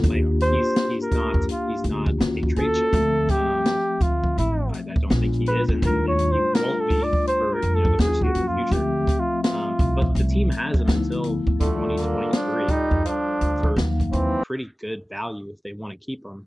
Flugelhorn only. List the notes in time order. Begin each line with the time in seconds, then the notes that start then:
0.42 C5
1.03 A#4
1.51 F4
2.58 A4
3.30 G4
4.02 F4
4.39 E4
5.48 B4
5.86 A#4
6.08 C#5
6.32 C5
6.54 A#4
6.80 A4
7.03 D5
7.27 C5
7.53 A#4
7.75 A4
8.01 G#4
8.23 F#4
8.47 F4
8.72 G4
9.20 F4
9.43 F4
11.61 A3
11.99 A#3
12.35 D4
12.71 D#4
13.08 D4
14.13 C4